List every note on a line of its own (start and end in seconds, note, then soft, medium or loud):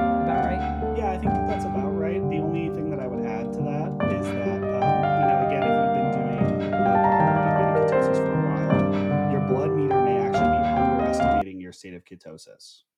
0.00 0.35 D#2 soft
0.00 0.34 C4 soft
0.00 0.34 G4 soft
0.00 0.40 D5 medium
0.00 0.29 F5 medium
0.30 0.37 G5 soft
0.34 1.26 D2 soft
0.34 1.27 F#5 medium
0.81 1.25 A3 soft
0.81 1.25 A4 soft
1.25 3.99 G2 soft
1.25 3.13 G5 soft
1.76 2.50 G3 soft
2.23 2.96 D3 soft
2.68 3.41 G4 soft
3.14 3.87 A#3 soft
3.59 4.04 D3 soft
4.00 6.38 G2 soft
4.00 4.65 D5 medium
4.46 5.11 G3 soft
4.62 4.85 D#5 medium
4.82 5.49 D3 soft
4.82 5.05 G5 medium
5.03 5.25 F5 medium
5.23 5.88 G4 soft
5.23 5.44 G5 medium
5.41 5.64 D#5 soft
5.62 6.27 A#3 soft
5.62 6.41 F5 medium
6.03 6.42 D3 soft
6.38 8.69 G2 soft
6.38 6.75 D#5 medium
6.73 6.89 F5 medium
6.79 7.42 G3 soft
6.86 6.99 G5 medium
6.95 7.07 A5 soft
7.04 7.14 A#5 medium
7.12 7.22 A5 medium
7.19 7.82 D#3 soft
7.19 7.29 G5 medium
7.27 7.38 F5 medium
7.36 7.47 D5 soft
7.46 7.57 D#5 soft
7.56 8.20 G4 soft
7.56 7.77 D5 medium
7.75 7.96 A#4 medium
7.92 8.57 C4 soft
7.92 8.71 C5 medium
8.35 8.73 D#3 soft
8.70 10.34 G2 soft
8.70 9.94 D5 medium
9.11 9.78 D3 soft
9.51 10.20 G3 soft
9.91 10.38 G4 soft
9.91 10.37 G5 medium
10.34 11.22 D#2 soft
10.34 10.80 F5 medium
10.77 11.20 C4 soft
10.77 11.20 G4 soft
10.77 11.01 G5 medium
10.99 11.23 D#5 medium
11.20 11.41 D2 soft
11.20 11.41 F5 medium